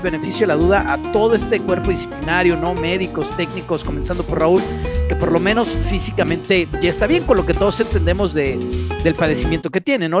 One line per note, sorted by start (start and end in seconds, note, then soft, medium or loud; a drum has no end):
0.05 0.57 G#2 medium
0.05 0.34 D#4 medium
0.05 ride soft
0.22 0.48 G3 medium
0.22 0.48 A#3 soft
0.22 0.48 C4 soft
0.22 0.48 D#4 medium
0.34 0.50 F4 medium
0.34 hi-hat pedal soft
0.34 ride medium
0.50 0.85 G3 medium
0.50 0.85 A#3 soft
0.50 0.86 C4 medium
0.50 0.86 F4 medium
0.50 0.77 G4 medium
0.50 ride soft
0.60 1.12 D#2 medium
0.60 snare soft
0.60 ride soft
0.77 1.02 D#4 medium
0.77 kick soft
0.77 ride soft
0.88 hi-hat pedal soft
0.88 ride medium
1.04 1.29 F4 medium
1.04 ride soft
1.13 1.39 C#2 medium
1.13 ride medium
1.29 1.56 G#3 medium
1.29 1.56 B3 soft
1.29 1.56 D#4 soft
1.29 1.56 F4 medium
1.29 1.41 G#4 medium
1.41 1.66 G#2 medium
1.41 1.68 G4 medium
1.41 hi-hat pedal soft
1.41 ride soft
1.58 1.93 G#3 medium
1.58 1.94 B3 soft
1.58 1.94 D#4 soft
1.58 1.94 F4 medium
1.58 ride soft
1.68 1.93 G#1 medium
1.68 1.83 F4 medium
1.68 ride soft
1.84 2.10 F4 medium
1.84 kick medium
1.84 ride medium
1.95 2.20 B1 medium
1.95 hi-hat pedal soft
2.11 2.22 C#4 medium
2.22 2.74 C2 medium
2.22 2.48 D#4 medium
2.22 ride soft
2.49 2.66 F4 medium
2.49 hi-hat pedal soft
2.49 ride medium
2.65 2.77 G4 medium
2.65 ride soft
2.76 3.17 G1 medium
2.76 3.17 A#4 medium
2.76 ride soft
2.93 3.29 A#3 medium
2.93 3.29 D4 medium
2.93 3.29 D#4 medium
2.93 3.29 G4 medium
3.03 hi-hat pedal medium
3.03 ride medium
3.19 4.09 A4 medium
3.19 muted upright bass stroke soft
3.30 3.82 B1 medium
3.30 ride soft
3.39 snare soft
3.49 snare soft
3.57 hi-hat pedal medium
3.57 ride soft
3.74 snare soft
3.74 ride soft
3.84 4.25 F#1 medium
3.84 4.00 A3 soft
3.84 4.00 C4 soft
3.84 4.00 D#4 soft
3.84 4.00 F#4 medium
3.84 ride soft
4.01 kick soft
4.13 snare soft
4.13 hi-hat pedal soft
4.13 ride soft
4.28 4.37 F1 medium
4.28 4.38 E2 medium
4.28 4.38 G3 medium
4.28 4.38 A3 medium
4.28 4.38 D4 medium
4.28 4.38 F#4 medium
4.28 kick soft
4.28 ride soft
4.38 4.65 E2 medium
4.38 ride medium
4.56 4.82 G4 medium
4.56 snare medium
4.56 ride medium
4.65 4.92 D#2 medium
4.65 hi-hat pedal medium
4.83 5.09 B4 medium
4.83 kick medium
4.83 ride soft
4.93 5.20 D2 medium
4.93 ride soft
5.10 5.49 G4 medium
5.20 5.47 B1 medium
5.20 5.48 G3 medium
5.20 5.48 A3 soft
5.20 5.48 B3 soft
5.20 5.48 D4 medium
5.20 5.48 F#4 medium
5.20 hi-hat pedal medium
5.20 ride medium
5.36 ride soft
5.48 5.74 A1 medium
5.48 5.63 F#4 medium
5.48 ride medium
5.57 snare soft
5.63 5.84 E4 medium
5.63 snare soft
5.63 ride medium
5.74 6.00 G1 medium
5.74 hi-hat pedal soft
5.85 5.90 F4 medium
5.91 6.41 F#4 medium
6.01 6.27 G#1 medium
6.01 ride soft
6.18 6.28 G#3 medium
6.18 6.28 A#3 medium
6.18 6.28 C4 medium
6.18 6.28 D#4 medium
6.18 6.28 F#4 medium
6.28 6.54 A#1 medium
6.28 hi-hat pedal medium
6.28 ride medium
6.44 ride soft
6.55 6.82 G1 medium
6.55 ride medium
6.72 7.01 G4 medium
6.72 kick soft
6.82 7.09 A1 medium
6.82 snare soft
6.82 hi-hat pedal medium
6.82 ride medium
6.98 7.18 B4 medium
6.98 kick soft
6.98 ride soft
7.09 7.25 B1 medium
7.09 snare soft
7.09 ride medium
7.21 7.28 F#4 medium
7.26 7.53 G4 medium
7.26 muted upright bass stroke soft
7.26 kick medium
7.36 7.63 C2 medium
7.36 hi-hat pedal medium
7.36 ride medium
7.53 8.05 A4 medium
7.53 kick medium
7.53 ride medium
7.65 7.79 B1 medium
7.80 muted upright bass stroke soft
7.80 snare soft
7.91 8.18 E2 medium
7.91 hi-hat pedal soft
7.91 ride medium
8.07 kick medium
8.18 8.45 D#2 medium
8.18 ride soft
8.45 8.71 F#2 medium
8.45 8.73 F#3 medium
8.45 8.73 A3 soft
8.45 8.73 B3 soft
8.45 8.73 D#4 soft
8.45 8.73 F#4 medium
8.45 hi-hat pedal medium
8.45 ride medium
8.61 ride soft
8.72 8.98 E2 medium
8.72 ride medium
8.91 9.17 G#4 medium
8.99 9.14 D#2 medium
8.99 hi-hat pedal medium
8.99 ride medium
9.15 9.42 B4 medium
9.15 muted upright bass stroke soft
9.15 ride soft
9.25 9.51 B1 medium
9.25 9.41 E3 medium
9.25 9.41 G#3 soft
9.25 9.41 B3 soft
9.25 9.41 D#4 medium
9.25 9.41 F#4 medium
9.25 ride soft
9.42 9.63 G#4 loud
9.42 kick medium
9.42 ride medium
9.52 9.61 E2 medium
9.52 hi-hat pedal medium